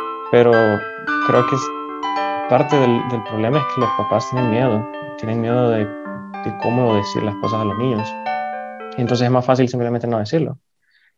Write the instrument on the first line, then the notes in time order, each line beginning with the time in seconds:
handbells
Already playing: C4 E4 C6 E6
0.00 A4
0.26 A5
0.53 E5 E6 G6
0.80 A4
1.07 D4 D6 F#6
1.21 B5 D6
1.35 F#4 C6 E6
1.62 A4
1.89 F#4
2.03 G5 B5
2.16 A4 D5 G5
2.44 F#4
2.58 F#5 A5
2.71 B3 G5 B5
2.98 G4
3.26 D5
3.53 B4 B5 D6
3.81 C4 G5 C6
4.10 G4 E5
4.37 D4 D5 A5
4.65 G4
4.94 D5
5.22 G4
5.50 D4
5.78 F#4 D5
6.05 G3
6.34 G4 G5
6.62 D5 A5
6.89 G4 B5
7.16 D4
7.44 G4 C6
7.71 A3
7.98 C5 A5
8.26 D5 F#5
8.53 C5
8.80 A4
9.07 C5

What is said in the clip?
Pero creo que es parte del, del problema es que los papás tienen miedo, tienen miedo de, de cómo decir las cosas a los niños. Entonces es más fácil simplemente no decirlo.